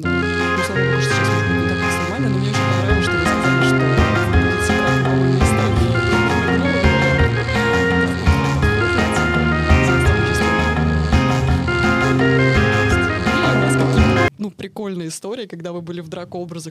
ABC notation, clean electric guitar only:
X:1
M:4/4
L:1/8
Q:1/4=168
K:Fm
V:1 name="Clean electric guitar"
z2 [CFA] z3 [CFA] z | z2 [CFA] z3 [CFA] z | z2 [CFA] z3 [CFG] z | z2 [CFA] z3 [CFG] z |
z2 [DFB] z3 [DFB] z | z2 [DFB] z3 [DFB] z | z2 [CEA] z3 [CEG] z | z2 [CEA] z3 [CEA] z |
z2 [CFA] z3 [CFG] z | z2 [CFA] z3 [CFA] z |]